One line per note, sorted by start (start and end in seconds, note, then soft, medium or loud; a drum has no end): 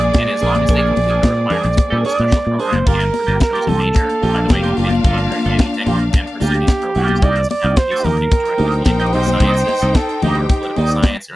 0.00 2.83 G#3 medium
0.00 0.37 A#3 medium
0.00 2.56 A#3 medium
0.00 2.56 G#4 medium
0.00 2.05 D5 loud
0.00 2.56 D5 medium
0.00 2.82 D5 medium
0.00 muted clean electric guitar stroke soft
0.00 closed hi-hat medium
0.14 0.26 A#2 loud
0.14 muted clean electric guitar stroke soft
0.14 kick loud
0.14 snare loud
0.14 closed hi-hat medium
0.14 high conga medium
0.28 muted clean electric guitar stroke soft
0.41 0.56 A#1 loud
0.41 2.85 C4 medium
0.41 0.58 D4 medium
0.41 0.55 G#4 medium
0.41 0.54 A#4 loud
0.41 open hi-hat medium
0.55 0.67 A1 medium
0.55 muted clean electric guitar stroke medium
0.55 closed hi-hat medium
0.55 high conga medium
0.69 0.91 A#1 loud
0.69 0.94 D4 medium
0.69 0.95 G#4 medium
0.69 0.95 A#4 medium
0.69 kick loud
0.69 closed hi-hat medium
0.96 1.19 A#1 loud
0.96 muted clean electric guitar stroke soft
0.96 open hi-hat medium
0.96 muted conga medium
1.10 1.23 D4 soft
1.10 1.23 G#4 medium
1.10 1.22 A#4 medium
1.10 closed hi-hat soft
1.23 1.46 A#2 loud
1.23 kick medium
1.23 snare loud
1.23 closed hi-hat medium
1.23 high conga medium
1.37 muted clean electric guitar stroke medium
1.50 1.66 D4 medium
1.50 1.63 G#4 medium
1.50 1.62 A#4 medium
1.50 open hi-hat medium
1.50 low conga medium
1.63 1.75 A#1 medium
1.63 muted clean electric guitar stroke soft
1.63 closed hi-hat medium
1.77 muted clean electric guitar stroke soft
1.77 kick loud
1.77 closed hi-hat medium
1.77 muted conga medium
1.90 2.03 A#2 loud
1.90 2.04 D4 medium
1.90 2.05 G#4 medium
1.90 2.05 A#4 medium
2.05 2.18 D4 medium
2.05 2.18 G#4 medium
2.05 2.17 A#4 medium
2.05 2.62 D5 loud
2.05 open hi-hat medium
2.05 muted conga soft
2.18 2.30 A#2 loud
2.18 muted clean electric guitar stroke soft
2.18 closed hi-hat medium
2.31 muted clean electric guitar stroke medium
2.31 kick loud
2.31 snare loud
2.31 closed hi-hat medium
2.31 high conga medium
2.45 2.57 A#2 loud
2.45 muted clean electric guitar stroke medium
2.59 2.75 D4 medium
2.59 2.72 G#4 medium
2.59 2.71 A#4 medium
2.59 2.89 C5 medium
2.59 open hi-hat medium
2.72 2.84 F#1 medium
2.72 muted clean electric guitar stroke medium
2.72 closed hi-hat medium
2.72 high conga medium
2.86 3.09 G1 loud
2.86 3.03 A#3 medium
2.86 3.00 F4 medium
2.86 2.99 G4 medium
2.86 3.42 A#4 loud
2.86 kick loud
2.86 crash medium
3.00 muted clean electric guitar stroke medium
3.00 closed hi-hat medium
3.12 muted clean electric guitar stroke medium
3.12 open hi-hat medium
3.12 muted conga medium
3.27 3.39 G1 loud
3.27 3.39 A#3 medium
3.27 3.39 F4 medium
3.27 3.39 G4 medium
3.27 closed hi-hat medium
3.40 3.70 A#4 loud
3.40 muted clean electric guitar stroke medium
3.40 kick loud
3.40 snare loud
3.40 closed hi-hat medium
3.40 high conga medium
3.53 3.66 A#3 medium
3.53 3.67 F4 medium
3.53 3.68 G4 loud
3.53 closed hi-hat medium
3.67 3.91 C2 medium
3.67 3.81 A#3 medium
3.67 3.81 F4 medium
3.67 3.79 G4 medium
3.67 4.53 A4 loud
3.67 open hi-hat medium
3.67 low conga medium
3.81 muted clean electric guitar stroke medium
3.81 closed hi-hat medium
3.95 7.18 A#3 loud
3.95 7.18 D4 medium
3.95 7.18 F5 loud
3.95 kick loud
3.95 closed hi-hat medium
3.95 muted conga medium
4.09 muted clean electric guitar stroke soft
4.09 closed hi-hat medium
4.22 4.45 A#1 loud
4.22 4.39 A#3 medium
4.22 4.36 F4 medium
4.22 4.35 G4 loud
4.22 open hi-hat medium
4.36 muted clean electric guitar stroke soft
4.36 closed hi-hat soft
4.48 4.72 F1 loud
4.48 4.80 G4 medium
4.48 muted clean electric guitar stroke soft
4.48 kick loud
4.48 snare loud
4.48 closed hi-hat medium
4.48 high conga medium
4.63 4.76 A#3 medium
4.63 4.77 F4 medium
4.63 4.78 G4 medium
4.63 closed hi-hat soft
4.77 5.00 F#1 loud
4.77 4.90 A#3 medium
4.77 4.91 F4 medium
4.77 6.14 F4 medium
4.77 4.90 G4 medium
4.77 open hi-hat medium
4.90 muted clean electric guitar stroke medium
4.90 closed hi-hat medium
4.90 high conga medium
5.04 5.27 G1 loud
5.04 5.21 A#3 medium
5.04 5.19 F4 loud
5.04 5.19 A4 loud
5.04 kick loud
5.04 closed hi-hat medium
5.18 muted clean electric guitar stroke soft
5.18 closed hi-hat soft
5.32 muted clean electric guitar stroke soft
5.32 open hi-hat medium
5.32 muted conga medium
5.46 5.57 G1 medium
5.46 5.59 A#3 medium
5.46 5.59 F4 medium
5.46 5.58 A4 medium
5.46 closed hi-hat soft
5.59 kick medium
5.59 snare loud
5.59 closed hi-hat medium
5.59 high conga medium
5.73 muted clean electric guitar stroke soft
5.73 closed hi-hat medium
5.86 6.08 A#1 medium
5.86 6.02 A#3 loud
5.86 5.99 F4 medium
5.86 5.98 G4 medium
5.86 open hi-hat medium
5.86 low conga medium
5.99 muted clean electric guitar stroke medium
5.99 closed hi-hat medium
6.13 muted clean electric guitar stroke soft
6.13 kick loud
6.13 closed hi-hat loud
6.13 muted conga medium
6.26 muted clean electric guitar stroke soft
6.26 closed hi-hat soft
6.40 6.63 D2 loud
6.40 6.57 A#3 medium
6.40 6.54 F4 medium
6.40 7.25 G4 medium
6.40 6.53 G4 loud
6.40 open hi-hat medium
6.40 muted conga soft
6.54 muted clean electric guitar stroke medium
6.54 closed hi-hat medium
6.67 muted clean electric guitar stroke soft
6.67 kick loud
6.67 snare loud
6.67 closed hi-hat medium
6.67 high conga medium
6.82 muted clean electric guitar stroke soft
6.82 closed hi-hat soft
6.95 7.23 B1 loud
6.95 7.10 A#3 medium
6.95 7.09 F4 medium
6.95 7.08 G4 medium
6.95 open hi-hat medium
7.08 7.21 A#3 medium
7.08 7.22 F4 medium
7.08 7.22 G4 medium
7.08 closed hi-hat medium
7.08 high conga medium
7.22 7.44 C2 loud
7.22 7.39 A#3 medium
7.22 7.36 D#4 medium
7.22 7.35 G4 medium
7.22 7.50 D5 loud
7.22 kick loud
7.22 closed hi-hat medium
7.36 muted clean electric guitar stroke medium
7.36 closed hi-hat medium
7.50 7.79 D5 loud
7.50 muted clean electric guitar stroke soft
7.50 open hi-hat medium
7.50 muted conga medium
7.63 7.75 C2 loud
7.63 7.75 A#3 medium
7.63 7.76 D#4 medium
7.63 7.76 G4 medium
7.63 closed hi-hat soft
7.76 8.06 C5 loud
7.76 muted clean electric guitar stroke soft
7.76 kick loud
7.76 snare loud
7.76 closed hi-hat medium
7.76 high conga medium
7.90 8.02 A#3 medium
7.90 8.03 D#4 medium
7.90 8.04 G4 medium
7.90 closed hi-hat medium
8.03 8.26 D#2 medium
8.03 8.17 A#3 medium
8.03 8.17 D#4 medium
8.03 8.17 G4 medium
8.03 8.85 A#4 loud
8.03 open hi-hat medium
8.03 low conga medium
8.17 muted clean electric guitar stroke medium
8.17 closed hi-hat medium
8.31 11.17 D#4 loud
8.31 11.17 C5 medium
8.31 11.17 G5 loud
8.31 kick loud
8.31 closed hi-hat medium
8.31 muted conga medium
8.44 muted clean electric guitar stroke soft
8.44 closed hi-hat soft
8.58 8.81 D2 loud
8.58 8.74 A#3 medium
8.58 8.72 D#4 medium
8.58 8.71 G4 medium
8.58 open hi-hat medium
8.72 muted clean electric guitar stroke medium
8.72 closed hi-hat medium
8.85 9.15 A#1 loud
8.85 9.15 A#4 medium
8.85 muted clean electric guitar stroke soft
8.85 kick loud
8.85 snare loud
8.85 closed hi-hat medium
8.85 high conga medium
9.00 9.12 A#3 medium
9.00 9.13 D#4 medium
9.00 9.14 G4 medium
9.00 closed hi-hat medium
9.13 9.36 B1 loud
9.13 9.26 A#3 medium
9.13 9.26 D#4 medium
9.13 9.26 G4 medium
9.13 9.96 C5 loud
9.13 open hi-hat medium
9.26 muted clean electric guitar stroke soft
9.26 closed hi-hat medium
9.26 high conga medium
9.40 9.62 C2 loud
9.40 9.57 A#3 medium
9.40 9.55 D#4 medium
9.40 9.54 A4 loud
9.40 kick loud
9.40 closed hi-hat medium
9.54 muted clean electric guitar stroke medium
9.54 closed hi-hat medium
9.68 muted clean electric guitar stroke soft
9.68 open hi-hat medium
9.68 muted conga medium
9.82 9.93 C2 medium
9.82 9.95 A#3 soft
9.82 9.94 D#4 medium
9.82 9.94 A4 medium
9.82 closed hi-hat medium
9.95 10.24 A4 loud
9.95 kick loud
9.95 snare loud
9.95 closed hi-hat medium
9.95 high conga medium
10.09 muted clean electric guitar stroke soft
10.09 closed hi-hat medium
10.22 10.45 D2 medium
10.22 10.38 A#3 medium
10.22 10.37 D#4 loud
10.22 10.79 G4 medium
10.22 10.35 G4 loud
10.22 open hi-hat medium
10.22 low conga medium
10.35 muted clean electric guitar stroke medium
10.35 closed hi-hat medium
10.49 muted clean electric guitar stroke soft
10.49 kick loud
10.49 closed hi-hat medium
10.49 muted conga medium
10.63 muted clean electric guitar stroke soft
10.63 closed hi-hat soft
10.76 10.99 D#2 loud
10.76 10.93 A#3 medium
10.76 10.91 D#4 loud
10.76 10.90 G4 medium
10.76 11.17 D5 medium
10.76 open hi-hat medium
10.76 muted conga soft
10.89 muted clean electric guitar stroke soft
10.89 closed hi-hat medium
11.02 muted clean electric guitar stroke soft
11.02 kick loud
11.02 snare loud
11.02 closed hi-hat medium
11.02 high conga medium